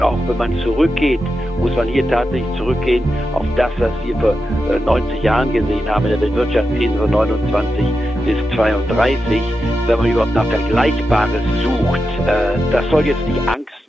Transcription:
Already playing: A#1 D4 F4 A#4 F5
0.10 F1 F2 F3 C4 F4 A4
0.47 F1 F2 C4 F4 A4
0.84 F1 F2 A3 C4 F4 A4
1.21 F1 F2 F3 C4 F4 A4
1.58 F1 F2 C4 F4 A4 C5
1.94 F1 F2 C4 F4 A4
2.31 F1 F2 F3 C4 F4 A4
2.68 F1 F2 C4 F4 A4
3.03 D1 D2 D3 D4 F4 A4
3.41 D2 D4 F4 A4
3.77 D2 F3 D4 F4 A4
4.14 D2 D3 D4 F4 A4 F5
4.50 D2 A3 D4 F4 A4
4.87 D2 D4 F4 A4
5.23 D2 D3 D4 F4 A4
5.60 D2 D4 F4 A4
5.96 B1 B2 B3 D4 F#4 B4
6.32 B1 B2 D4 F#4 B4
6.69 B1 B2 D4 F#4 B4
7.06 B1 B2 B3 D4 F#4 B4
7.43 B1 B2 D4 F#4 B4
7.79 B1 B2 D4 F#4 B4
8.16 B1 B2 B3 D4 F#4 B4
8.52 B1 B2 D4 F#4 B4
8.88 A#1 A#2 A#3 D4 F4 A#4 D5
9.25 A#1 A#2 F4 A#4 D5
9.62 A#1 A#2 D4 F4 A#4 D5
9.98 A#1 A#2 A#3 F4 A#4 D5
10.35 A#1 A#2 F4 A#4 D5
10.72 A#1 A#2 F4 A#4 D5
11.09 A#1 A#2 A#3 F4 A#4 D5
11.45 A#1 A#2 F4 A#4 D5
11.82 F1 F2 F3 A3 F4 A4 C5
12.18 F1 F2 F4 A4 C5 D5
12.54 F1 F2 A3 F4 A4 C5
12.91 F1 F2 F3 F4 A4 C5
13.28 F1 F2 C4 F4 A4 C5

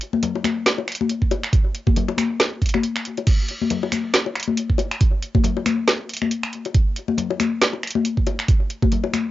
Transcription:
0.01 closed hi-hat
0.13 high conga
0.23 closed hi-hat, low conga
0.35 high bongo
0.44 finger snap, open hi-hat, high conga
0.66 finger snap, snare, closed hi-hat
0.78 high bongo
0.88 finger snap, closed hi-hat
0.92 closed hi-hat
0.95 closed hi-hat
1.01 high conga
1.09 closed hi-hat
1.22 kick
1.31 closed hi-hat, high bongo
1.44 finger snap, closed hi-hat
1.53 kick, closed hi-hat
1.75 closed hi-hat
1.87 kick, high conga
1.96 closed hi-hat, low conga
2.09 high bongo
2.18 finger snap, open hi-hat, high conga
2.40 snare, closed hi-hat
2.62 kick, closed hi-hat
2.66 closed hi-hat
2.69 closed hi-hat
2.74 finger snap, high bongo, high conga
2.83 closed hi-hat
2.96 finger snap
3.05 closed hi-hat
3.17 closed hi-hat, high bongo
3.27 kick, closed hi-hat, crash
3.49 closed hi-hat
3.62 high conga
3.70 closed hi-hat, low conga
3.83 high bongo
3.92 finger snap, open hi-hat, high conga
4.14 finger snap, snare, closed hi-hat
4.26 high bongo
4.36 finger snap, closed hi-hat
4.40 closed hi-hat
4.43 closed hi-hat
4.48 high conga
4.57 closed hi-hat
4.70 kick
4.78 closed hi-hat, high bongo
4.91 finger snap, closed hi-hat
5.01 kick, closed hi-hat
5.22 closed hi-hat
5.35 kick, high conga
5.44 closed hi-hat, low conga
5.57 high bongo
5.66 finger snap, open hi-hat, high conga
5.88 snare, closed hi-hat
6.09 closed hi-hat
6.14 closed hi-hat
6.17 closed hi-hat
6.22 finger snap, high conga
6.31 closed hi-hat
6.43 finger snap
6.53 closed hi-hat
6.65 closed hi-hat, high bongo
6.75 kick, closed hi-hat
6.96 closed hi-hat
7.08 high conga
7.18 closed hi-hat, low conga
7.30 high bongo
7.40 finger snap, open hi-hat, high conga
7.62 finger snap, snare, closed hi-hat
7.73 high bongo
7.83 finger snap, closed hi-hat
7.87 closed hi-hat
7.91 closed hi-hat
7.95 high conga
8.05 closed hi-hat
8.17 kick
8.27 closed hi-hat, high bongo
8.39 finger snap, closed hi-hat
8.49 kick, closed hi-hat
8.70 closed hi-hat
8.83 kick, high conga
8.92 closed hi-hat, low conga
9.04 high bongo
9.14 finger snap, open hi-hat, high conga

